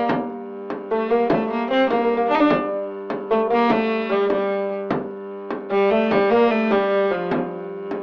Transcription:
0.09 4.90 G2 medium
0.09 frame drum medium
0.30 frame drum soft
0.70 frame drum medium
0.91 1.11 A3 medium
0.91 1.10 A3 medium
0.91 frame drum soft
1.10 1.30 A#3 medium
1.30 1.70 A3 medium
1.30 1.49 A3 medium
1.30 frame drum medium
1.51 1.69 A#3 medium
1.51 frame drum soft
1.70 1.89 C4 medium
1.70 1.90 C4 medium
1.90 2.27 A#3 medium
1.90 2.03 A#3 medium
1.90 frame drum medium
2.04 2.16 A#3 medium
2.11 frame drum soft
2.17 2.31 A#3 medium
2.29 2.36 D4 medium
2.29 2.39 D4 medium
2.35 2.41 D#4 medium
2.40 2.50 D4 medium
2.40 2.49 D4 medium
2.50 frame drum medium
2.70 frame drum soft
3.10 frame drum medium
3.30 3.50 A3 medium
3.30 3.41 A3 medium
3.30 frame drum soft
3.50 3.70 A#3 medium
3.50 3.73 A#3 loud
3.70 4.12 A3 medium
3.70 4.13 A3 medium
3.70 frame drum medium
4.10 4.28 G3 medium
4.10 4.31 G3 medium
4.30 4.72 G3 soft
4.30 4.73 G3 medium
4.30 frame drum medium
4.50 frame drum soft
4.90 8.02 G2 medium
4.90 frame drum medium
5.11 frame drum soft
5.51 frame drum medium
5.70 5.91 G3 medium
5.70 5.92 G3 medium
5.90 6.13 A3 medium
5.90 6.11 A3 medium
6.10 6.31 G3 medium
6.10 6.32 G3 medium
6.10 frame drum medium
6.30 6.52 A#3 loud
6.30 6.50 A#3 medium
6.30 frame drum soft
6.50 6.73 A3 loud
6.50 6.71 A3 medium
6.70 7.10 G3 medium
6.70 7.14 G3 medium
6.70 frame drum medium
6.91 frame drum soft
7.11 7.29 F3 medium
7.11 7.32 F3 medium
7.31 frame drum medium
7.51 frame drum soft
7.91 frame drum medium

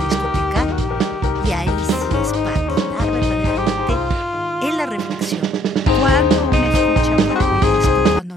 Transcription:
0.00 0.28 C#2 medium
0.00 0.15 D#4 medium
0.00 0.15 G4 medium
0.00 0.59 G4 loud
0.00 0.16 A#4 medium
0.00 closed hi-hat medium
0.11 snare loud
0.11 closed hi-hat medium
0.23 0.49 D#4 medium
0.23 0.49 G4 medium
0.23 0.49 A#4 medium
0.34 0.53 D2 medium
0.34 kick medium
0.34 closed hi-hat medium
0.55 0.75 D#2 medium
0.55 1.19 D#3 medium
0.55 0.81 D#4 medium
0.55 0.74 D#4 medium
0.55 0.82 G4 medium
0.55 0.82 A#4 medium
0.55 kick loud
0.55 closed hi-hat medium
0.67 snare soft
0.72 0.81 F#4 medium
0.78 0.98 A#1 medium
0.78 1.45 G4 medium
0.78 kick medium
0.78 closed hi-hat medium
0.89 1.15 D#4 medium
0.89 1.15 G4 medium
0.89 1.15 A#4 medium
1.00 snare loud
1.00 closed hi-hat medium
1.11 muted fingered electric bass stroke soft
1.22 1.42 C2 medium
1.22 1.56 D#4 medium
1.22 1.57 G4 medium
1.22 1.57 A#4 medium
1.22 kick medium
1.22 closed hi-hat medium
1.34 snare soft
1.44 1.64 C#2 medium
1.44 kick medium
1.44 closed hi-hat medium
1.66 2.05 D#2 medium
1.66 1.92 D#4 medium
1.66 1.92 G4 medium
1.66 1.93 A#4 medium
1.66 kick medium
1.66 closed hi-hat medium
1.78 closed hi-hat medium
1.89 2.11 C4 medium
1.89 snare loud
1.89 closed hi-hat medium
2.00 2.09 D#4 medium
2.00 2.11 G4 medium
2.00 2.12 A#4 medium
2.11 2.50 G#1 medium
2.11 2.74 G#2 medium
2.11 2.30 C#4 medium
2.11 2.55 D#4 medium
2.11 2.55 G#4 medium
2.11 2.56 C5 medium
2.11 kick medium
2.11 closed hi-hat medium
2.28 2.37 D4 medium
2.33 2.71 D#4 medium
2.33 closed hi-hat medium
2.45 snare soft
2.55 2.75 D#2 medium
2.55 kick medium
2.55 closed hi-hat medium
2.66 3.04 C#4 medium
2.66 2.92 D#4 medium
2.66 2.92 G#4 medium
2.66 2.93 C5 medium
2.77 snare loud
2.77 closed hi-hat medium
2.90 muted fingered electric bass stroke soft
2.99 3.19 G#1 medium
2.99 3.34 D#4 medium
2.99 3.59 D#4 medium
2.99 3.34 G#4 medium
2.99 3.35 C5 medium
2.99 kick medium
2.99 snare soft
2.99 closed hi-hat medium
3.12 snare soft
3.22 3.41 A#1 loud
3.22 kick medium
3.22 closed hi-hat medium
3.44 3.82 G#1 medium
3.44 3.70 D#4 medium
3.44 3.70 G#4 medium
3.44 3.70 C5 medium
3.44 kick medium
3.44 closed hi-hat medium
3.55 3.92 G4 loud
3.55 closed hi-hat medium
3.66 snare loud
3.66 closed hi-hat medium
3.77 4.03 D#4 medium
3.77 4.03 G#4 medium
3.77 4.03 C5 medium
3.88 4.08 C2 medium
3.88 5.43 F4 medium
3.88 kick medium
3.88 open hi-hat soft
4.10 kick loud
4.10 crash medium
4.98 snare medium
5.10 snare soft
5.21 snare medium
5.32 snare medium
5.43 snare medium
5.53 snare medium
5.64 snare medium
5.76 snare medium
5.86 6.05 G#1 loud
5.86 6.49 G#2 medium
5.86 6.03 C4 medium
5.86 6.03 D#4 medium
5.86 6.04 G#4 medium
5.86 6.04 C5 loud
5.86 kick loud
5.86 crash loud
5.97 snare soft
6.08 6.46 D#2 medium
6.08 6.34 C4 medium
6.08 6.34 D#4 medium
6.08 6.34 G#4 medium
6.08 6.34 C5 loud
6.08 kick medium
6.08 closed hi-hat medium
6.31 snare loud
6.31 closed hi-hat medium
6.41 6.66 C4 medium
6.41 6.67 D#4 medium
6.41 6.67 G#4 medium
6.41 6.67 C5 medium
6.52 6.71 C2 medium
6.52 7.31 D#4 loud
6.52 kick medium
6.52 snare soft
6.52 closed hi-hat medium
6.64 snare soft
6.73 6.91 C4 medium
6.73 6.91 D#4 medium
6.73 6.92 G#4 medium
6.73 6.92 C5 medium
6.73 kick medium
6.73 closed hi-hat medium
6.86 muted fingered electric bass stroke soft
6.95 7.15 A#1 medium
6.95 7.21 C4 medium
6.95 7.21 D#4 medium
6.95 7.21 G#4 medium
6.95 7.21 C5 medium
6.95 kick medium
6.95 closed hi-hat medium
7.18 7.27 G#1 loud
7.18 snare loud
7.18 closed hi-hat loud
7.29 7.54 C4 medium
7.29 7.55 D#4 medium
7.29 7.55 G#4 medium
7.29 7.55 C5 medium
7.36 7.43 F#4 medium
7.40 7.50 F#1 medium
7.40 7.65 G4 medium
7.40 kick medium
7.40 closed hi-hat medium
7.51 7.61 G1 medium
7.61 7.81 G#1 loud
7.61 8.20 G#2 medium
7.61 7.79 C4 medium
7.61 7.79 D#4 medium
7.61 7.79 G#4 medium
7.61 8.20 G#4 loud
7.61 7.79 C5 medium
7.61 kick loud
7.61 closed hi-hat medium
7.72 snare soft
7.83 8.03 C2 medium
7.83 8.09 C4 medium
7.83 8.10 D#4 medium
7.83 8.10 G#4 medium
7.83 8.10 C5 medium
7.83 kick medium
7.83 closed hi-hat medium
8.05 8.20 D#2 medium
8.05 snare loud
8.05 closed hi-hat loud
8.16 8.20 C4 medium
8.16 8.20 D#4 medium

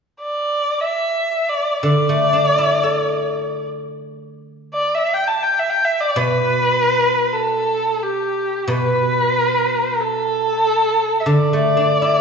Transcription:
0.21 0.82 D5 medium
0.81 1.51 E5 medium
1.49 1.83 D5 medium
1.83 4.74 D3 soft
1.83 3.66 D5 medium
2.09 4.02 A3 soft
2.33 4.26 D4 soft
2.58 4.51 E4 soft
2.83 4.75 A4 soft
4.74 4.96 D5 medium
4.95 5.15 E5 medium
5.14 5.29 G5 medium
5.28 5.44 A5 medium
5.43 5.60 G5 medium
5.59 5.71 E5 medium
5.70 5.86 G5 medium
5.85 6.02 E5 medium
6.01 6.19 D5 medium
6.16 8.66 B2 soft
6.16 7.35 B4 medium
7.33 8.05 A4 medium
8.03 8.70 G4 medium
8.68 11.28 B2 soft
8.68 10.02 B4 medium
10.01 11.22 A4 medium
11.20 11.31 E5 soft
11.26 12.20 D3 soft
11.26 12.20 D5 medium
11.53 12.20 A3 soft
11.77 12.20 D4 soft
12.02 12.20 E4 soft

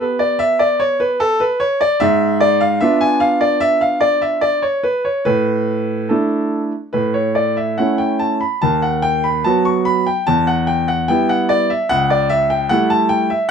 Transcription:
0.00 1.34 B3 medium
0.00 1.34 G4 medium
0.00 0.20 B4 medium
0.19 0.41 D5 medium
0.39 0.61 E5 loud
0.59 0.81 D5 medium
0.80 1.01 C#5 medium
1.00 1.21 B4 medium
1.20 1.41 A4 loud
1.40 1.61 B4 medium
1.60 1.81 C#5 loud
1.81 2.01 D5 medium
2.00 2.79 G#2 medium
2.00 2.41 E5 loud
2.40 2.61 D5 loud
2.61 2.81 F5 medium
2.80 4.58 B3 medium
2.80 4.58 D4 medium
2.80 4.58 F4 medium
2.80 3.01 E5 loud
3.01 3.21 G#5 loud
3.20 3.41 F5 loud
3.41 3.61 D5 medium
3.60 3.81 E5 loud
3.81 4.02 F5 medium
4.01 4.22 D5 medium
4.22 4.42 E5 medium
4.41 4.63 D5 medium
4.62 4.84 C#5 medium
4.83 5.05 B4 medium
5.05 5.26 C#5 medium
5.25 6.08 A2 medium
5.25 6.10 B4 medium
6.09 6.71 A3 soft
6.09 6.71 D4 medium
6.09 6.71 E4 medium
6.09 6.60 A4 medium
6.93 7.76 A2 medium
6.93 7.15 B4 medium
7.14 7.36 C#5 medium
7.35 7.57 D5 medium
7.57 7.78 E5 medium
7.78 8.40 A3 soft
7.78 8.40 C#4 soft
7.78 8.40 E4 medium
7.78 7.99 F#5 medium
7.98 8.20 G5 medium
8.19 8.42 A5 medium
8.41 8.63 B5 medium
8.62 9.43 D#2 medium
8.62 8.83 A5 loud
8.82 9.04 F#5 medium
9.02 9.24 G5 loud
9.24 9.45 B5 medium
9.44 10.05 F#3 medium
9.44 10.05 B3 medium
9.44 10.05 F#4 medium
9.44 9.66 A5 loud
9.65 9.87 C#6 medium
9.85 10.07 B5 medium
10.07 10.27 G5 medium
10.27 11.07 E2 medium
10.27 10.48 A5 loud
10.47 10.68 F#5 medium
10.67 10.88 G5 medium
10.88 11.09 F#5 medium
11.08 11.68 G3 medium
11.08 11.68 B3 medium
11.08 11.68 E4 medium
11.08 11.29 G5 medium
11.29 11.50 F#5 medium
11.49 11.70 D5 medium
11.70 11.90 E5 medium
11.89 12.68 C#2 medium
11.89 12.10 F#5 loud
12.10 12.31 D5 medium
12.29 12.50 E5 loud
12.50 12.70 G5 medium
12.69 13.28 G3 medium
12.69 13.29 A3 medium
12.69 13.29 E4 medium
12.69 12.90 F#5 loud
12.90 13.10 A5 loud
13.09 13.30 G5 loud
13.30 13.50 E5 medium

